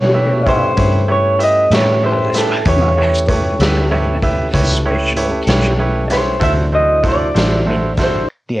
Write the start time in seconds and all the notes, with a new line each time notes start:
Already playing: B2 A3 C#4 G4 A4 C#5
0.14 E4 G4 B4 E5
0.46 E4 G4 B4 C5 C#5, kick, closed hi-hat
0.77 G2 E4 G4 B4 C#5, kick, closed hi-hat
1.08 E4 G4 B4 C#5
1.39 E4 G4 B4 E5, closed hi-hat
1.43 D#5
1.71 A2 E4 G4 B4 C#5 E5, snare, closed hi-hat
2.03 E4 G4 B4 C5 E5
2.34 E4 G4 B4 E5, snare, closed hi-hat
2.38 A4
2.65 E2 A3 C#4 E4 G4 A4 B4 C#5, kick, closed hi-hat
2.98 E4 G4 B4 C#5
3.28 E4 G4 B4 C#5, kick, closed hi-hat
3.59 D2 E4 G4 B4 E5, snare, closed hi-hat
3.91 E4 G4 B4 C#5
4.22 E4 G4 B4 E5, kick, closed hi-hat
4.54 C#2 E4 G4 B4 C#5, kick, closed hi-hat
4.85 E4 G4 B4 C#5
5.16 E4 G4 B4 C#5, closed hi-hat
5.47 B1 E4 G4 B4 C#5, snare, closed hi-hat
5.79 E4 G4 B4 C#5
6.10 E4 G4 B4 C5 C#5, snare, closed hi-hat
6.39 D2 F#3 E4 F#4 A4 C5 E5, kick, closed hi-hat
6.44 D4 E4
6.72 E4 F#4 A4 C5 D#5
7.03 E4 F#4 A4 C5, kick, closed hi-hat
7.08 D5
7.34 A1 E4 F#4 A4 C5, snare, closed hi-hat
7.66 E4 F#4 A4 C5
7.97 E4 F#4 A4 C5, kick, snare, closed hi-hat
8.04 C5